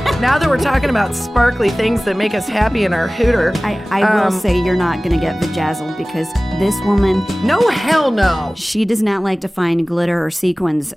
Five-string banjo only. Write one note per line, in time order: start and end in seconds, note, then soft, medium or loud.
0.00 0.12 B3 medium
0.00 0.59 E4 medium
0.00 0.28 B4 medium
0.13 0.42 B3 medium
0.28 0.58 G#4 medium
0.43 0.73 B3 medium
0.59 0.74 B4 medium
0.74 1.04 B3 medium
0.89 1.52 E4 medium
1.05 1.35 B3 medium
1.20 1.52 G#4 medium
1.36 1.66 B3 medium
1.52 2.14 B4 medium
1.67 1.98 B3 medium
1.83 2.46 E4 medium
1.99 2.29 B3 medium
2.14 2.77 G#4 medium
2.30 2.61 B3 medium
2.62 2.91 B3 medium
2.77 3.39 E4 medium
2.92 3.22 B3 medium
3.08 3.39 G#4 medium
3.23 3.54 B3 medium
3.39 4.01 B4 medium
3.55 3.85 B3 medium
3.70 4.33 E4 medium
3.86 4.16 B3 medium
4.02 4.48 G#4 medium
4.17 4.47 B3 medium
4.49 4.79 B3 medium
4.65 5.27 D#4 medium
4.80 5.10 B3 medium
4.95 5.26 F#4 medium
5.11 5.41 B3 medium
5.26 5.88 B4 medium
5.42 5.72 B3 medium
5.57 6.20 D#4 medium
5.73 6.03 B3 medium
5.89 6.51 F#4 medium
6.05 6.35 B3 medium
6.36 6.66 B3 medium
6.51 7.13 D#4 medium
6.67 6.97 B3 medium
6.82 7.14 F#4 medium
6.99 7.29 B3 medium
7.14 7.76 B4 medium
7.30 7.60 B3 medium
7.45 8.07 D#4 medium
7.61 7.90 B3 medium
7.77 8.23 F#4 medium
7.92 8.22 B3 medium
8.23 8.52 B3 medium
8.23 8.52 E4 medium
8.23 8.52 G#4 medium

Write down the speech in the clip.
now that we're talking about sparkly things that make us happy in our hooter, I, I will um, say you're not going to get vajazzled because this woman, no hell no. she does not like to find glitter or sequins.